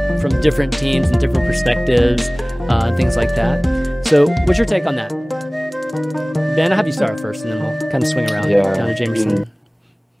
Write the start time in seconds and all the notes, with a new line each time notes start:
Already playing: G1 G3 D4 F4 D5
0.10 F3
0.20 D3
0.31 F1 B2 C5, kick, closed hi-hat
0.51 closed hi-hat
0.72 D5, snare, clap
0.83 closed hi-hat
0.93 F3, closed hi-hat
1.04 D2, kick
1.13 B1 F4, kick, closed hi-hat
1.35 F1 F3 G4 C5 D#5, kick, closed hi-hat
1.66 closed hi-hat
1.76 F3
1.97 F1 C4 D5, kick, closed hi-hat
2.18 D#5, snare, clap, closed hi-hat
2.39 C5, cross-stick, closed hi-hat
2.49 closed hi-hat
2.60 F3 B4
2.70 F2, kick
2.81 C5 F5, closed hi-hat
3.01 F1 F3 D5, kick, closed hi-hat
3.22 F1, cross-stick, closed hi-hat
3.29 closed hi-hat
3.36 closed hi-hat
3.43 F3
3.64 F1 C4 C5, kick, closed hi-hat
3.85 closed hi-hat
4.06 D#5, snare, clap
4.16 closed hi-hat
4.26 F3 F5, closed hi-hat
4.37 F1, kick
4.47 F1 D#5 F5, kick, closed hi-hat
4.68 C3 D#3 C4 D#4 D5, closed hi-hat
5.10 D#3, closed hi-hat
5.31 C4 C5, closed hi-hat
5.41 closed hi-hat
5.51 D#5
5.72 C5, closed hi-hat
5.83 closed hi-hat
5.90 D#3 B4, closed hi-hat
5.97 closed hi-hat
6.04 closed hi-hat
6.10 C5, closed hi-hat
6.14 D#4, closed hi-hat
6.35 D#3 D5, closed hi-hat
6.66 closed hi-hat
6.77 D#3
6.97 C4 C5, closed hi-hat
7.08 closed hi-hat
7.18 closed hi-hat
7.39 D5
7.60 D#3
7.81 D#4, closed hi-hat
8.01 G#2 D#3 G#3 C5 D#5, closed hi-hat
8.43 D#3, closed hi-hat
8.64 C4 D5, closed hi-hat
8.74 closed hi-hat
8.85 D#5
9.06 C5, closed hi-hat
9.16 closed hi-hat
9.23 D#3 B4, closed hi-hat
9.30 closed hi-hat
9.37 closed hi-hat